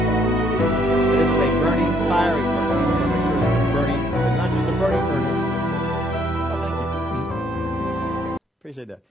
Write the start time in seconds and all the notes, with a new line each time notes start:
Already playing: A1 A2 A3 B3 D#4 F#4 A4 B4 D#5 F#5 B5
0.08 D#4
0.23 B3 D#5
0.40 A3
0.58 G1 G2 E3 B3 G4 B4 E5
0.76 G3
0.93 B3 C5
1.13 E4
1.29 B4 C5
1.48 E4
1.63 F#3 D4 B4 E5
1.83 B5
1.97 G3 E4 A4 B4 G5
2.18 E4
2.34 B3 G4 G5
2.52 G3
2.68 A1 F#3 D4 C5 D5 E5 F#5
2.89 E2
3.06 F#3 C5 F#5
3.23 E4
3.40 A#1 E3 G3 C#4 A#4 C#5 E5 G5
3.59 A#2
3.77 G3 E5
3.94 E4
4.12 B1 F#3 D#4 B4 F#5
4.17 F#5
4.32 F#2
4.51 F#3 A4 F#5
4.70 F#4
4.88 E2 E3 G4 B4 G5
4.92 G3 E4 E5 G5
5.09 B2
5.31 G3
5.51 E4
5.70 B4 A5
5.92 G4
6.12 E5 G5
6.34 B5
6.52 G4 D5 A5
6.73 B4
6.92 E4 G5
7.11 G3
7.29 A1 A2 C4 G4 A4 C5
7.54 E2
7.79 G3
8.02 E4
8.26 C5